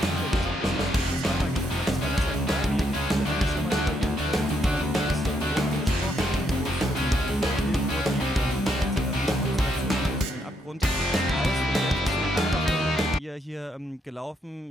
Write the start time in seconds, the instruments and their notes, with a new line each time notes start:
0.01 distorted electric guitar F2 C3 F3, picked electric bass F2, snare, open hi-hat
0.16 distorted electric guitar F2 C3 F3, open hi-hat
0.31 picked electric bass F1, distorted electric guitar F2 C3 F3, kick, snare
0.46 distorted electric guitar F2 C3 F3
0.60 picked electric bass F1, distorted electric guitar F2 C3 F3, snare
0.78 picked electric bass F1, distorted electric guitar F2 C3 F3, snare
0.94 picked electric bass F1, distorted electric guitar F2 C3 F3, kick, crash
1.09 distorted electric guitar F2 C3, open hi-hat
1.23 picked electric bass F1, distorted electric guitar F2 C3 F3, snare, open hi-hat
1.40 distorted electric guitar F2 C3, kick, open hi-hat
1.55 picked electric bass F1, distorted electric guitar F2 C3, kick, open hi-hat
1.70 picked electric bass F1, distorted electric guitar F2 C3 F3, open hi-hat
1.86 picked electric bass F1, distorted electric guitar F2 C3, snare, open hi-hat
2.01 picked electric bass C#2, distorted electric guitar C#3 G#3 C#4, open hi-hat
2.16 picked electric bass C#2, distorted electric guitar C#3 G#3 C#4, kick, open hi-hat
2.32 picked electric bass C#2, distorted electric guitar C#3 G#3, open hi-hat
2.47 picked electric bass C#2, distorted electric guitar C#3 G#3 C#4, snare, open hi-hat
2.63 picked electric bass C#2, distorted electric guitar C#3 G#3, kick, open hi-hat
2.79 picked electric bass C#2, distorted electric guitar C#3 G#3, kick, open hi-hat
2.93 picked electric bass C#2, distorted electric guitar C#3 G#3 C#4, open hi-hat
3.10 picked electric bass C#2, distorted electric guitar C#3 G#3, snare, open hi-hat
3.25 picked electric bass D2, distorted electric guitar D3 A3 D4, open hi-hat
3.40 picked electric bass D2, distorted electric guitar D3 A3 D4, kick, open hi-hat
3.56 distorted electric guitar D3 A3, open hi-hat
3.71 picked electric bass D2, distorted electric guitar D3 A3 D4, snare, open hi-hat
3.87 distorted electric guitar D3 A3, kick, open hi-hat
4.02 picked electric bass D2, distorted electric guitar D3 A3, kick, open hi-hat
4.18 picked electric bass D2, distorted electric guitar D3 A3 D4, open hi-hat
4.33 picked electric bass D2, distorted electric guitar D3 A3, snare, open hi-hat
4.49 picked electric bass D2, distorted electric guitar D3 A3, open hi-hat
4.64 picked electric bass D2, distorted electric guitar D3 A3 D4, kick, open hi-hat
4.79 picked electric bass D2, distorted electric guitar D3 A3, open hi-hat
4.95 picked electric bass D2, distorted electric guitar D3 A3 D4, snare, open hi-hat
5.09 picked electric bass D2, distorted electric guitar D3 A3, kick, open hi-hat
5.25 picked electric bass D2, distorted electric guitar D3 A3, kick, open hi-hat
5.40 picked electric bass D2, distorted electric guitar D3 A3 D4, open hi-hat
5.56 picked electric bass D2, distorted electric guitar D3 A3, snare, open hi-hat
5.71 distorted electric guitar D3 A3, open hi-hat
5.87 picked electric bass F1, distorted electric guitar F2 C3 F3, kick, crash
6.02 distorted electric guitar F2 C3, open hi-hat
6.18 picked electric bass F1, distorted electric guitar F2 C3 F3, snare, open hi-hat
6.34 distorted electric guitar F2 C3, kick, open hi-hat
6.49 picked electric bass F1, distorted electric guitar F2 C3, kick, open hi-hat
6.65 picked electric bass F1, distorted electric guitar F2 C3 F3, open hi-hat
6.80 picked electric bass C2, distorted electric guitar F2 C3, snare, open hi-hat
6.95 picked electric bass C#2, distorted electric guitar C#3 G#3 C#4, open hi-hat
7.12 picked electric bass C#2, distorted electric guitar C#3 G#3 C#4, kick, open hi-hat
7.28 picked electric bass C#2, distorted electric guitar C#3 G#3, open hi-hat
7.42 picked electric bass C#2, distorted electric guitar C#3 G#3 C#4, snare, open hi-hat
7.58 picked electric bass C#2, distorted electric guitar C#3 G#3, kick, open hi-hat
7.74 picked electric bass C#2, distorted electric guitar C#3 G#3, kick, open hi-hat
7.89 picked electric bass C#2, distorted electric guitar C#3 G#3 C#4, open hi-hat
8.04 picked electric bass C#2, distorted electric guitar C#3 G#3, snare, open hi-hat
8.20 picked electric bass C2, distorted electric guitar C3 G3 C4, open hi-hat
8.35 picked electric bass C2, distorted electric guitar C3 G3 C4, kick, open hi-hat
8.50 distorted electric guitar C3 G3, open hi-hat
8.66 picked electric bass C2, distorted electric guitar C3 G3 C4, snare, open hi-hat
8.81 distorted electric guitar C3 G3, kick, open hi-hat
8.96 picked electric bass C2, distorted electric guitar C3 G3, kick, open hi-hat
9.13 picked electric bass C2, distorted electric guitar C3 G3 C4, open hi-hat
9.28 picked electric bass C2, distorted electric guitar C3 G3, snare, open hi-hat
9.43 picked electric bass C2, distorted electric guitar C3 G3, open hi-hat
9.58 picked electric bass C2, distorted electric guitar C3 G3 C4, kick, open hi-hat
9.74 picked electric bass C2, distorted electric guitar C3 G3, open hi-hat
9.90 picked electric bass C2, distorted electric guitar C3 G3 C4, snare, open hi-hat
10.05 picked electric bass C2, distorted electric guitar C3 G3, kick, open hi-hat
10.20 kick, crash
10.82 picked electric bass F1, distorted electric guitar F2 C3 F3, overdriven electric guitar D4, kick, crash
10.99 picked electric bass F1, distorted electric guitar F2 C3 F3
11.14 picked electric bass F1, distorted electric guitar F2 C3 F3, overdriven electric guitar C4, snare, crash
11.28 picked electric bass D2, distorted electric guitar F3, overdriven electric guitar E4, kick
11.32 distorted electric guitar F2 C3
11.45 picked electric bass C2, distorted electric guitar C3 G3 C4, kick, crash
11.60 distorted electric guitar C3 G3 C4
11.73 picked electric bass C2, distorted electric guitar C3 G3 C4, overdriven electric guitar E4, snare, crash
11.91 picked electric bass F1, distorted electric guitar C3 G3 C4, kick
12.06 picked electric bass G1, distorted electric guitar G2 D3 G3, overdriven electric guitar D4, kick, crash
12.22 picked electric bass G1, distorted electric guitar G2 D3 G3, overdriven electric guitar E4
12.37 picked electric bass E2, distorted electric guitar G2 D3 G3, overdriven electric guitar F4, snare, crash
12.52 picked electric bass D#2, distorted electric guitar D#3 A#3 D#4, kick
12.66 picked electric bass D#2, distorted electric guitar D#3 A#3 D#4, overdriven electric guitar D#4, kick, crash
12.82 picked electric bass D#2, distorted electric guitar D#3 A#3 D#4
12.97 picked electric bass D#2, distorted electric guitar D#3 A#3 D#4, overdriven electric guitar D4, snare, crash
13.12 picked electric bass D#2, distorted electric guitar D#3 A#3 D#4, kick